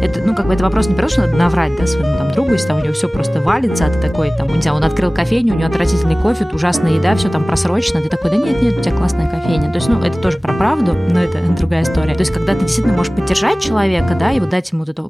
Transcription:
Already playing: grand piano F3 A#3 D#4 G4
0.00 alto saxophone C5
0.09 upright bass A#1
0.20 upright bass G#1
0.31 upright bass F1, alto saxophone F4
0.42 upright bass G#1, grand piano F3 A#3 D#4 G#4, alto saxophone G4
0.60 alto saxophone G4
0.66 alto saxophone G#4
0.76 upright bass C#2, grand piano F3 A#3 D#4 F4, alto saxophone G#4
1.10 upright bass A#1, alto saxophone C5
1.32 grand piano F3 A#3 D#4 G#4, alto saxophone A#4
1.44 upright bass C2, alto saxophone G4
1.67 alto saxophone G#4
1.78 upright bass C#2, grand piano F3 A#3 D#4 A#4, alto saxophone A#4
2.03 alto saxophone D#5
2.12 upright bass F2, grand piano G3 C4 F4 A#4
2.35 alto saxophone C#5
2.47 upright bass G2, grand piano F3 A#3 D#4 G#4, alto saxophone C5
2.70 alto saxophone D#5
2.80 upright bass G#2, alto saxophone A#4
3.13 upright bass A#2, grand piano G#3 C#4 G4 C5, alto saxophone C#5
3.36 alto saxophone C5
3.47 upright bass F2, alto saxophone G#4
3.67 grand piano F3 A#3 D#4 G#4, alto saxophone A#4
3.80 upright bass C#2, alto saxophone C5
4.14 upright bass A#1, alto saxophone D#5
4.36 alto saxophone C#5
4.48 upright bass A1, grand piano G3 C4 F4 A#4, alto saxophone A#4
4.65 alto saxophone B4
4.69 alto saxophone C5
4.82 upright bass G#1, grand piano D#3 G#3 C#4 G5, alto saxophone G#4
5.15 upright bass A#1, alto saxophone C5
5.37 muted upright bass stroke
5.50 upright bass C2, grand piano F3 A#3 D#4 G#4
5.71 alto saxophone G4
5.82 upright bass C#2, grand piano F3 A#3 D#4 A#4, alto saxophone G#4
6.04 alto saxophone F#4
6.19 upright bass D2
6.52 upright bass E2, alto saxophone G4
6.62 alto saxophone F#4
6.73 grand piano E3 A3 D4 F#4, alto saxophone D#4
6.80 alto saxophone F#4
6.86 upright bass F#2, alto saxophone A4
7.07 grand piano F3 A#3 E4 A4, alto saxophone G4
7.19 upright bass G2
7.54 upright bass F2
7.77 alto saxophone A#4
7.88 upright bass E2
8.10 alto saxophone C5, muted upright bass stroke
8.22 upright bass D2, alto saxophone D5
8.43 grand piano D3 G3 C4 F4, alto saxophone A#4
8.55 upright bass A#1
8.76 grand piano D3 G3 C4 F4
8.90 upright bass C2, alto saxophone G4
9.12 alto saxophone F4
9.23 upright bass D2
9.44 grand piano C3 F3 A#3 E4
9.57 upright bass E2
9.79 grand piano C3 F3 A#3 E4, alto saxophone G4
9.91 upright bass F2
10.15 alto saxophone A4
10.24 upright bass G2, alto saxophone A#4
10.47 grand piano C3 F3 A#3 E4, alto saxophone G4
10.59 upright bass F2
10.81 grand piano E3 A3 D4 G4
10.92 upright bass F#2, alto saxophone A#4
11.14 alto saxophone A4
11.26 upright bass F2
11.48 grand piano D3 G3 C4 F4
11.60 upright bass E2
11.82 grand piano C3 F3 A#3 E4, alto saxophone C5
11.94 upright bass D2, alto saxophone A#4
12.19 alto saxophone A4
12.29 upright bass A1
12.50 grand piano D3 G3 C4 F4
12.62 upright bass A#1
12.83 grand piano D3 G3 C4 F4, alto saxophone C5
12.97 upright bass C2, alto saxophone A4
13.20 alto saxophone G4
13.30 upright bass D2
13.64 upright bass E2, grand piano E3 A3 D4 G4
13.98 upright bass F2, grand piano C3 F3 A#3 E4, alto saxophone F4
14.20 alto saxophone A4
14.32 upright bass G2, alto saxophone G4

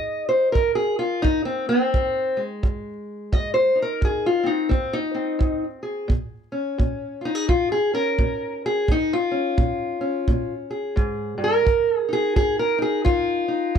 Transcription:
Already playing: steel-string acoustic guitar F2 D#4 G#4 D#5
0.29 steel-string acoustic guitar C5
0.52 steel-string acoustic guitar F2 A#4, kick
0.75 steel-string acoustic guitar G#4
0.99 steel-string acoustic guitar F4
1.22 steel-string acoustic guitar F2 D#4, kick
1.45 steel-string acoustic guitar C4
1.69 steel-string acoustic guitar C4
1.94 steel-string acoustic guitar F2, kick
2.37 steel-string acoustic guitar G#3
2.63 steel-string acoustic guitar F2, kick
3.32 steel-string acoustic guitar F2 D#5, kick
3.54 steel-string acoustic guitar C5
3.75 steel-string acoustic guitar D#4
3.82 steel-string acoustic guitar A#4
4.01 steel-string acoustic guitar F2 G#4, kick
4.26 steel-string acoustic guitar F4
4.44 steel-string acoustic guitar C4 D#4
4.69 steel-string acoustic guitar F2 C4, kick
4.93 steel-string acoustic guitar D#4
5.15 steel-string acoustic guitar C4
5.39 steel-string acoustic guitar F2, kick
5.83 steel-string acoustic guitar G#4
6.08 steel-string acoustic guitar A#2, kick
6.52 steel-string acoustic guitar C#4
6.78 steel-string acoustic guitar A#2, kick
7.21 steel-string acoustic guitar F4
7.25 steel-string acoustic guitar D#4
7.35 steel-string acoustic guitar G#4
7.48 steel-string acoustic guitar A#2 F4, kick
7.72 steel-string acoustic guitar G#4
7.93 steel-string acoustic guitar C#4 A#4
8.19 steel-string acoustic guitar A#2, kick
8.66 steel-string acoustic guitar G#4
8.88 steel-string acoustic guitar A#2 D#4, kick
9.13 steel-string acoustic guitar F4
9.31 steel-string acoustic guitar C#4
9.57 steel-string acoustic guitar A#2, kick
10.01 steel-string acoustic guitar C#4
10.28 steel-string acoustic guitar A#2, kick
10.71 steel-string acoustic guitar G#4
10.96 steel-string acoustic guitar G#2, kick
11.38 steel-string acoustic guitar G2
11.44 steel-string acoustic guitar A#4
11.65 steel-string acoustic guitar F2, kick
11.99 steel-string acoustic guitar G#4
12.09 steel-string acoustic guitar D#4
12.13 steel-string acoustic guitar G#4
12.36 steel-string acoustic guitar F2 G#4, kick
12.59 steel-string acoustic guitar A#4
12.78 steel-string acoustic guitar D#4 G#4
13.05 steel-string acoustic guitar F2 F4, kick
13.48 steel-string acoustic guitar D#4
13.75 steel-string acoustic guitar F2

